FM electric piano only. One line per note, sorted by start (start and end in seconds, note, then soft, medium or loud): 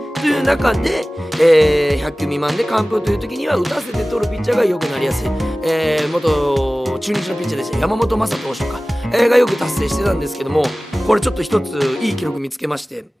0.00 0.20 C#4 medium
0.00 0.21 F4 medium
0.00 0.21 G#4 medium
0.00 0.21 C#5 medium
0.00 0.14 C6 medium
0.16 0.43 G#5 medium
0.30 0.53 C#4 medium
0.30 0.53 F4 medium
0.30 0.53 G#4 medium
0.30 0.53 C5 loud
0.45 0.72 F5 medium
0.59 0.71 C#4 medium
0.59 0.71 F4 medium
0.59 0.71 G#4 medium
0.59 0.71 C5 loud
0.74 1.42 F4 medium
0.74 1.42 F#4 medium
0.74 1.42 A#4 medium
0.74 1.42 C#5 medium
1.61 2.06 F4 medium
1.61 2.06 F#4 medium
1.61 2.07 A#4 medium
1.61 2.07 C#5 loud
2.19 2.53 F4 medium
2.19 2.53 F#4 medium
2.19 2.54 A#4 medium
2.19 2.54 C#5 medium
2.62 2.85 F4 medium
2.62 2.86 F#4 medium
2.62 2.86 A#4 medium
2.62 2.86 C#5 loud
2.92 3.04 F4 medium
2.92 3.04 F#4 medium
2.92 3.04 A#4 medium
2.92 3.04 C#5 medium
3.07 3.74 D#4 medium
3.07 3.75 F#4 medium
3.07 3.75 A#4 medium
3.07 3.75 C5 loud
3.94 4.39 D#4 medium
3.94 4.39 F#4 medium
3.94 4.40 A#4 medium
3.94 4.40 D#5 medium
3.94 4.21 F5 medium
4.24 4.51 F#5 medium
4.52 4.86 D#4 medium
4.52 4.87 F#4 medium
4.52 4.87 A#4 medium
4.52 4.87 D#5 medium
4.52 4.80 G#5 medium
4.83 5.09 G#5 medium
4.97 5.19 D#4 medium
4.97 5.19 F#4 medium
4.97 5.19 A#4 medium
4.97 5.19 C5 loud
5.12 5.38 A#5 medium
5.25 5.37 D#4 medium
5.25 5.37 F#4 medium
5.25 5.37 A#4 medium
5.25 5.37 D#5 medium
5.40 6.07 D#4 medium
5.40 6.08 F4 medium
5.40 6.08 G#4 medium
5.40 6.08 C5 loud
6.27 6.72 D#4 medium
6.27 6.72 F4 medium
6.27 6.72 G#4 medium
6.27 6.73 C5 medium
6.86 7.19 D#4 medium
6.86 7.20 F4 medium
6.86 7.20 G#4 medium
6.86 7.20 D#5 medium
7.29 7.52 D#4 medium
7.29 7.52 F4 medium
7.29 7.52 G#4 medium
7.29 7.52 C5 medium
7.58 7.70 D#4 medium
7.58 7.70 F4 medium
7.58 7.70 G#4 medium
7.58 7.70 C5 loud
7.73 8.40 C#4 medium
7.73 8.41 F4 medium
7.73 8.41 G#4 medium
7.73 8.41 C5 medium
8.60 9.05 C#4 medium
8.60 9.05 F4 medium
8.60 9.06 G#4 medium
8.60 9.06 C5 medium
8.60 8.74 D#5 medium
8.75 8.88 F5 medium
8.89 9.16 G#5 medium
9.18 9.52 C#4 medium
9.18 9.52 F4 medium
9.18 9.52 G#4 medium
9.18 9.52 A#4 medium
9.18 9.45 A#5 medium
9.47 9.74 C6 medium
9.61 9.84 C#4 medium
9.61 9.84 F4 medium
9.61 9.84 G#4 medium
9.61 9.85 C5 loud
9.77 10.04 C#6 medium
9.90 10.02 C#4 medium
9.90 10.02 F4 medium
9.90 10.03 G#4 medium
9.90 10.03 C#5 medium
10.05 10.73 C#4 medium
10.05 10.73 F4 medium
10.05 10.73 F#4 medium
10.05 10.12 A4 medium
10.12 10.77 A#4 loud
10.93 11.38 C#4 medium
10.93 11.38 F4 medium
10.93 11.38 F#4 medium
10.93 11.00 A#4 medium
11.00 11.42 C5 loud
11.51 11.85 C#4 medium
11.51 11.85 F4 medium
11.51 11.86 F#4 medium
11.51 11.86 G#4 medium
11.96 12.18 C#4 medium
11.96 12.18 F4 medium
11.96 12.18 F#4 medium
11.96 12.18 A#4 medium
12.24 12.36 C#4 medium
12.24 12.36 F4 medium
12.24 12.36 F#4 medium
12.24 12.36 A#4 loud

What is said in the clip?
という中で、えー100球未満で完封という時には打たせて取るピッチャーが良くなりやすい、えー元中日のピッチャーでした。山本昌投手とか、えーがよく達成してたんですけどもこれちょっと一ついい記録見つけまして